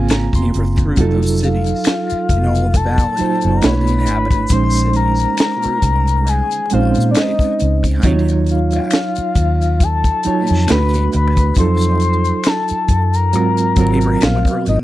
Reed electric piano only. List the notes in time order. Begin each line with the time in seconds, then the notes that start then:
Already playing: C#3 A#3 C4 F4 F5 G#5
0.11 A#5
0.35 C6
0.98 F#3 D#4 F4 A4
3.18 F#3 D#4 F4 C5
3.62 A3 D4 E4 C#5
4.51 G#3 C#4 D#4 C5
6.71 G#3 C4 D#4 C5
6.79 C#4
8.04 F#3 D#4 F4 C#5
10.25 F#3 D#4 F4 C#5
10.68 A3 D4 F#4 B4
11.57 F#3 D#4 F4 A4
13.33 F#3 C4 F4 A#4
13.77 F#3 C4 F4 A#4